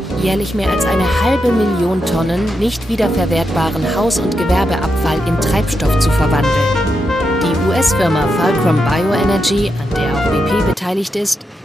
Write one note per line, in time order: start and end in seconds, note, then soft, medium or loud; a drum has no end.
0.08 0.73 B1 medium
0.08 0.29 D#3 medium
0.08 0.29 G#3 soft
0.08 0.29 C#4 soft
0.08 0.29 F#4 soft
0.08 0.29 B4 medium
0.08 ride medium
0.45 hi-hat pedal medium
0.45 ride medium
0.63 1.08 F3 medium
0.63 1.08 A#3 medium
0.63 1.08 D#4 medium
0.63 1.08 G#4 medium
0.63 1.09 C#5 medium
0.63 0.81 D#5 loud
0.63 kick medium
0.63 ride soft
0.77 1.08 C2 medium
0.77 1.03 C#5 medium
0.77 hi-hat pedal soft
0.77 ride medium
0.99 1.13 B4 medium
0.99 kick medium
0.99 ride soft
1.11 2.08 D#2 medium
1.11 1.44 B4 medium
1.11 ride medium
1.45 1.64 C#3 medium
1.45 1.64 F#3 soft
1.45 1.64 B3 soft
1.45 1.65 F4 soft
1.45 1.98 F#4 medium
1.45 1.65 A#4 medium
1.45 hi-hat pedal medium
1.45 ride medium
1.79 ride medium
2.01 2.12 F3 medium
2.01 2.12 A#3 medium
2.01 2.12 D#4 medium
2.01 2.12 G#4 medium
2.01 2.12 C#5 medium
2.13 3.10 B1 medium
2.13 ride medium
2.47 hi-hat pedal medium
2.47 ride medium
2.81 hi-hat pedal medium
2.81 ride medium
3.02 3.13 C#3 medium
3.02 3.13 F#3 medium
3.02 3.13 B3 medium
3.02 3.13 F4 medium
3.02 3.14 A#4 medium
3.02 ride soft
3.14 4.11 F#1 medium
3.14 ride medium
3.36 snare soft
3.48 3.68 D#3 medium
3.48 3.67 G#3 soft
3.48 3.67 C#4 medium
3.48 3.68 F#4 medium
3.48 3.68 B4 medium
3.48 hi-hat pedal medium
3.48 ride medium
3.82 4.01 F#3 medium
3.82 4.01 B3 medium
3.82 4.01 F4 medium
3.82 4.01 A#4 medium
3.82 4.01 D#5 medium
3.82 ride medium
4.14 4.48 D#2 medium
4.14 4.34 C3 medium
4.14 4.34 F3 medium
4.14 4.35 A#3 medium
4.14 4.35 D#4 medium
4.14 4.35 G#4 medium
4.14 ride medium
4.38 4.54 A#4 medium
4.48 4.82 D2 medium
4.48 5.00 D3 medium
4.48 5.00 G3 soft
4.48 5.00 C4 soft
4.48 5.00 F4 medium
4.48 5.01 A#4 medium
4.48 hi-hat pedal medium
4.48 ride medium
4.52 4.87 F4 medium
4.70 ride soft
4.82 5.15 C2 medium
4.82 5.21 G4 medium
4.82 hi-hat pedal medium
4.82 ride medium
5.04 snare medium
5.16 5.49 A#1 medium
5.16 5.40 F4 medium
5.16 ride medium
5.38 5.49 D#3 medium
5.38 5.49 G#3 medium
5.38 5.50 D4 medium
5.38 5.50 G4 medium
5.38 5.50 C5 medium
5.50 5.83 G1 medium
5.50 ride medium
5.73 snare medium
5.83 6.17 G#1 medium
5.83 6.03 D3 medium
5.83 6.03 G3 medium
5.83 6.04 C4 medium
5.83 6.04 F4 medium
5.83 6.04 A#4 medium
5.83 snare soft
5.83 hi-hat pedal medium
5.83 ride medium
5.88 6.06 D#5 medium
6.06 6.39 A#4 medium
6.06 kick medium
6.06 ride medium
6.18 6.51 A#1 medium
6.18 6.37 C3 medium
6.18 6.37 F3 medium
6.18 6.37 A#3 soft
6.18 6.37 D#4 soft
6.18 6.38 G#4 medium
6.18 ride medium
6.43 6.73 C5 loud
6.51 6.84 G1 loud
6.51 hi-hat pedal medium
6.51 ride medium
6.74 6.82 A#4 loud
6.74 snare soft
6.74 ride soft
6.85 7.18 D2 medium
6.85 7.05 C3 medium
6.85 7.05 F3 medium
6.85 7.05 A#3 medium
6.85 7.05 D#4 medium
6.85 7.05 G#4 medium
6.85 hi-hat pedal medium
6.85 ride medium
7.08 7.25 C5 loud
7.08 kick soft
7.19 7.39 D#2 medium
7.19 8.14 D3 medium
7.19 8.14 G3 medium
7.19 8.14 C4 medium
7.19 8.14 F4 medium
7.19 8.14 A#4 medium
7.19 7.46 A#4 medium
7.19 ride medium
7.40 7.59 D4 medium
7.40 muted upright bass stroke soft
7.40 snare medium
7.53 7.86 F2 medium
7.53 hi-hat pedal medium
7.53 ride medium
7.57 7.77 F4 medium
7.75 7.92 A#4 loud
7.75 ride medium
7.86 8.20 G2 medium
7.91 8.09 C5 medium
8.09 8.25 A4 medium
8.09 snare soft
8.20 8.54 B2 medium
8.20 8.40 E3 medium
8.20 8.41 A3 medium
8.20 8.41 D4 medium
8.20 8.41 G4 medium
8.20 8.46 G#4 medium
8.20 8.41 B4 medium
8.20 ride medium
8.42 8.72 D#3 medium
8.42 8.72 G#3 medium
8.42 8.72 C#4 medium
8.42 8.73 F#4 medium
8.42 8.59 G4 medium
8.42 8.73 A#4 medium
8.42 snare medium
8.54 8.88 A#2 medium
8.54 8.77 F#4 medium
8.54 hi-hat pedal medium
8.54 ride medium
8.76 8.95 F4 medium
8.76 ride soft
8.88 9.21 F#2 medium
8.88 hi-hat pedal medium
8.88 ride medium
8.93 9.12 D#4 medium
9.11 9.22 C#3 medium
9.11 9.22 F#3 medium
9.11 9.22 B3 medium
9.11 9.22 F4 medium
9.11 9.44 F#4 medium
9.11 9.22 G#4 medium
9.23 9.56 D#2 medium
9.23 ride medium
9.35 snare soft
9.46 snare soft
9.57 9.90 A#1 medium
9.57 hi-hat pedal medium
9.57 ride medium
9.78 ride soft
9.91 10.24 B1 medium
9.91 10.10 D#3 medium
9.91 10.10 G#3 medium
9.91 10.10 C#4 medium
9.91 10.10 F#4 medium
9.91 10.11 A#4 medium
9.91 ride medium
9.95 10.13 F#5 medium
10.13 10.31 F5 loud
10.13 snare medium
10.24 10.57 F#1 medium
10.24 10.43 D#3 medium
10.24 10.44 G#3 medium
10.24 10.44 C#4 medium
10.24 10.44 F#4 medium
10.24 10.44 A#4 medium
10.24 ride medium
10.30 10.48 D#5 medium
10.50 10.64 B4 loud
10.59 10.74 A#1 medium
10.59 10.74 A#2 medium
10.59 10.74 F3 medium
10.59 10.74 D#4 medium
10.59 10.74 G#4 medium
10.59 10.74 A#4 medium
10.59 10.74 B4 medium
10.59 hi-hat pedal medium
10.59 ride medium